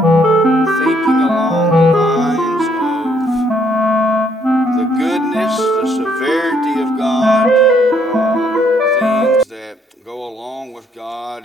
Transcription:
0.02 E3
0.24 A4
0.44 C4
0.66 G4
0.86 E4
1.07 C4
1.29 A3
1.50 F3
1.71 E3
1.93 G#4
2.16 B3
2.38 F4
2.59 E4
2.81 D4
3.04 C4
3.27 B3
3.50 A3
4.42 C4
4.65 B3
4.88 C4
5.11 D4
5.34 A3
5.58 A4
5.82 C4
6.05 G4
6.28 E4
6.51 D4
6.75 C4
6.99 B3
7.22 A3
7.46 C5
7.69 B4
7.92 E4
8.14 A3
8.35 E4
8.56 B4
8.80 D5
9.01 A3
9.23 C5

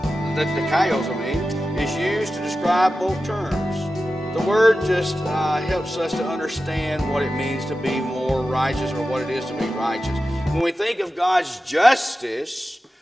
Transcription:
Already playing: D4 F#4 A5 D6
0.03 G1 G2 G3 A3 B3 E4 G4 A4 B4, kick, closed hi-hat
0.47 B3, closed hi-hat
0.69 closed hi-hat
0.90 A3 B3 G4 A4, snare, closed hi-hat
1.34 G1 B3 D4, kick, closed hi-hat
1.77 A3 B3 D4 E4 F#5, kick, closed hi-hat
2.21 D4, closed hi-hat
2.64 A3 B3 G4, snare, closed hi-hat
3.08 F#1 D4, snare, closed hi-hat
3.50 G1 G2 F#3 G3 B3 E4 F#4 E5 F#5 E6, kick, closed hi-hat
3.95 B3 F#4, closed hi-hat
4.37 G3 E4 F#4, snare, closed hi-hat
4.81 G1 F#4, closed hi-hat
5.24 G3 B3 E4 A4, closed hi-hat
5.69 kick, closed hi-hat
6.11 G3 E4 F#4, snare, closed hi-hat
6.56 F#1, closed hi-hat
6.77 kick
6.99 G1 G2 D3 G3 A3 B3 D4 F#4 G4 A4 A5 D6, kick, closed hi-hat
7.07 G4
7.42 B3, closed hi-hat
7.85 A3 B3 G4 A4, snare, closed hi-hat
8.29 G1 B3 D4, kick, closed hi-hat
8.72 A3 B3 D4 G4, kick, closed hi-hat
8.95 closed hi-hat
9.16 B2 B3, closed hi-hat
9.59 A3 B3 E4 G4, snare, closed hi-hat
10.03 C2, snare, closed hi-hat
10.45 D2 D3 A3 D4 F#4 D5, kick, closed hi-hat

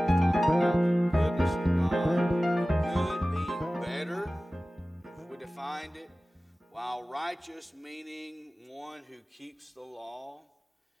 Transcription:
Already playing: F3 A#3 D#4 G#4 A#4
0.08 F2 G#5
0.22 G5
0.33 F3 A#3 D#4 G#4 D#5 G#5, muted fingered electric bass stroke
0.43 A#5
0.48 F3
0.52 G5
0.61 F3 A#3 D#4 G#4 C5 F5
0.74 F3
1.13 D#2 F3 A#3 D#4 G#4 D#5
1.39 F2 F3 A#3 D#4 G#4 A#4
1.52 muted fingered electric bass stroke
1.65 F2
1.91 F3 A#3 D#4 G#4 C5, muted fingered electric bass stroke
2.05 F3
2.17 F3 A#3 D#4 G#4 A#4
2.30 F3
2.43 F5
2.57 D5
2.69 D#2 F3 A#3 D#4 G#4 C5 D#5
2.83 G5
2.95 F2 F3 A#3 D#4 G#4 C5 C6
3.09 D#6, muted fingered electric bass stroke
3.21 F2 D6
3.36 D#6
3.48 F3 A#3 D#4 G#4 C5 C6, muted fingered electric bass stroke
3.60 F3 B5
3.74 F3 A#3 D#4 G#4 D5 A#5
3.86 F3
4.14 G#5
4.25 D#2 F3 A#3 D#4 G#4 A#4 G5
4.52 F2 F3 A#3 D#4 G#4 C5
4.65 muted fingered electric bass stroke
4.78 F2
5.04 F3 A#3 D#4 G#4 A#4, muted fingered electric bass stroke
5.17 F3
5.30 F3 A#3 D#4 G#4 C5
5.44 F3 G#5
5.56 F5
5.72 C5
5.83 D#2 F3 A#3 D#4 G#4 A#4 D#5
5.97 G4
6.08 F2 F3 A#3 D#4 G#4 C5
6.35 F2
6.60 F3 A#3 D#4 G#4 A#4, muted fingered electric bass stroke
6.74 F3
6.86 F3 A#3 D#4 G#4 D5
7.00 F3
7.38 D#2 F3 A#3 D#4 G#4 C5
7.64 F2 F3 A#3 D#4 G#4 D5

